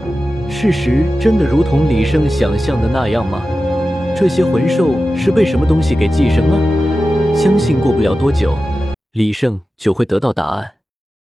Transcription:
0.02 2.74 C#2 medium
0.02 0.23 C#3 medium
0.02 5.50 F3 medium
0.02 1.38 F4 medium
0.02 2.74 C#5 medium
0.02 5.50 G#5 medium
0.02 taiko medium
0.37 0.58 C#3 soft
0.37 taiko low-mid medium
0.71 0.92 C#3 medium
0.71 taiko medium
1.40 1.61 C#3 medium
1.40 2.09 A#4 loud
1.57 taiko low-mid soft
1.76 1.96 C#4 medium
2.09 2.30 C#3 medium
2.09 2.78 G#4 medium
2.09 taiko medium
2.44 2.64 C#3 medium
2.44 taiko low-mid medium
2.61 taiko low-mid soft
2.78 5.50 F1 medium
2.78 5.54 F2 medium
2.78 2.99 F2 medium
2.78 5.50 F2 medium
2.78 5.50 C5 medium
2.78 taiko medium
3.13 3.33 F2 medium
3.13 taiko low-mid medium
3.47 3.68 F2 medium
3.47 4.12 C#4 medium
3.47 taiko medium
3.82 4.03 F2 medium
4.16 4.37 F2 medium
4.16 5.55 C4 medium
4.33 taiko low-mid soft
4.51 4.72 F3 medium
4.85 5.06 F2 medium
4.85 taiko medium
5.19 5.40 F2 medium
5.19 taiko low-mid medium
5.37 taiko low-mid soft
5.54 8.30 D#2 medium
5.54 5.75 D#3 medium
5.54 8.26 G3 medium
5.54 6.89 D#4 loud
5.54 8.26 A#4 medium
5.54 8.26 G5 medium
5.54 taiko medium
5.89 6.10 D#3 medium
6.23 6.44 D#3 medium
6.23 taiko medium
6.58 6.79 D#3 medium
6.92 7.13 D#3 medium
6.92 7.61 G#4 loud
7.27 7.47 D#4 medium
7.60 7.81 D#3 medium
7.60 8.29 G4 medium
7.60 taiko low-mid medium
7.78 taiko mid medium
7.95 8.16 D#3 medium
7.95 taiko high medium
8.12 taiko low medium
8.29 8.95 C#2 medium
8.29 8.50 C#3 medium
8.29 8.95 F3 medium
8.29 8.95 C#5 medium
8.29 8.95 G#5 medium
8.29 taiko medium

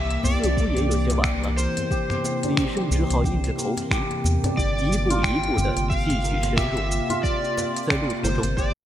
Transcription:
0.00 0.17 C2 loud
0.00 8.74 C3 medium
0.00 4.54 E3 medium
0.00 4.54 A#3 medium
0.00 0.43 D4 medium
0.00 0.77 G4 medium
0.00 1.57 A#4 medium
0.00 0.26 E5 loud
0.00 1.23 G5 medium
0.10 closed hi-hat soft
0.24 0.37 C2 loud
0.24 1.57 D5 medium
0.24 djembe bass medium
0.24 cabasa medium
0.44 1.67 C2 medium
0.44 2.43 D4 medium
0.44 closed hi-hat medium
0.44 cabasa soft
0.57 kick loud
0.57 cabasa soft
0.77 1.90 G4 medium
0.77 closed hi-hat soft
0.77 djembe tone medium
0.77 cabasa soft
0.91 cabasa medium
1.10 closed hi-hat medium
1.10 djembe slap medium
1.10 cabasa soft
1.24 3.24 G5 medium
1.24 finger snap loud
1.24 kick loud
1.24 cabasa soft
1.44 closed hi-hat soft
1.44 djembe slap medium
1.57 3.57 A#4 medium
1.57 3.53 C5 medium
1.57 cabasa medium
1.77 closed hi-hat medium
1.77 djembe tone medium
1.77 cabasa soft
1.91 2.77 G4 loud
1.91 kick loud
1.91 cabasa soft
2.10 finger snap soft
2.10 djembe bass medium
2.10 cabasa soft
2.24 djembe slap medium
2.24 cabasa medium
2.43 4.44 D4 medium
2.43 closed hi-hat soft
2.43 djembe tone medium
2.43 cabasa soft
2.57 finger snap loud
2.57 kick loud
2.57 cabasa soft
2.77 3.91 G4 medium
2.77 closed hi-hat soft
2.91 3.04 C2 medium
2.91 djembe tone medium
2.91 cabasa medium
3.10 3.50 C2 medium
3.10 closed hi-hat medium
3.10 cabasa soft
3.24 5.32 G5 medium
3.24 kick loud
3.24 cabasa soft
3.44 closed hi-hat soft
3.44 cabasa soft
3.58 6.24 A#4 medium
3.58 djembe slap soft
3.58 cabasa medium
3.77 closed hi-hat soft
3.77 djembe slap medium
3.77 cabasa soft
3.91 4.58 G4 medium
3.91 finger snap medium
3.91 kick loud
3.91 cabasa soft
4.10 closed hi-hat soft
4.10 djembe tone soft
4.24 4.37 E2 medium
4.24 djembe slap soft
4.24 djembe tone soft
4.24 cabasa medium
4.44 8.17 D4 medium
4.44 closed hi-hat soft
4.44 djembe slap medium
4.44 djembe tone medium
4.44 djembe bass medium
4.44 cabasa soft
4.57 5.50 G1 medium
4.57 8.74 A#3 medium
4.57 8.74 F4 medium
4.57 5.43 G4 medium
4.57 5.26 D5 medium
4.57 kick loud
4.57 cabasa soft
4.79 cabasa soft
4.92 cabasa medium
5.10 7.09 F4 medium
5.10 closed hi-hat medium
5.10 cabasa soft
5.23 5.92 G5 loud
5.23 finger snap medium
5.23 kick loud
5.23 cabasa soft
5.43 6.57 G4 medium
5.43 closed hi-hat soft
5.57 5.71 G1 loud
5.57 djembe bass medium
5.57 cabasa medium
5.77 7.00 G1 medium
5.77 closed hi-hat soft
5.77 cabasa soft
5.90 6.56 F5 loud
5.90 7.90 G5 medium
5.90 kick loud
5.90 cabasa soft
6.09 closed hi-hat soft
6.09 djembe tone medium
6.09 cabasa soft
6.24 8.23 A#4 medium
6.24 cabasa medium
6.43 closed hi-hat medium
6.43 djembe slap medium
6.43 cabasa soft
6.56 7.42 G4 medium
6.56 7.25 E5 medium
6.56 finger snap loud
6.56 kick loud
6.56 cabasa soft
6.77 closed hi-hat soft
6.77 djembe slap medium
6.91 cabasa medium
7.10 8.74 F4 medium
7.10 closed hi-hat soft
7.10 djembe tone medium
7.10 cabasa soft
7.23 8.24 D5 medium
7.23 kick loud
7.23 cabasa soft
7.42 8.57 G4 medium
7.42 cabasa soft
7.58 djembe slap medium
7.58 cabasa medium
7.76 closed hi-hat medium
7.76 cabasa soft
7.90 8.74 G5 medium
7.90 finger snap medium
7.90 kick medium
7.90 cabasa soft
8.10 closed hi-hat soft
8.24 8.37 G1 loud
8.24 8.74 A#4 medium
8.24 8.58 C5 medium
8.24 djembe tone medium
8.24 cabasa medium
8.43 8.74 G1 medium
8.43 closed hi-hat medium
8.43 cabasa soft
8.57 8.74 G4 loud
8.57 8.74 D5 medium
8.57 kick medium
8.57 cabasa soft

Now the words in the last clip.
似乎也有些晚了。李胜只好硬着头皮，一步一步的继续深入。在路途中，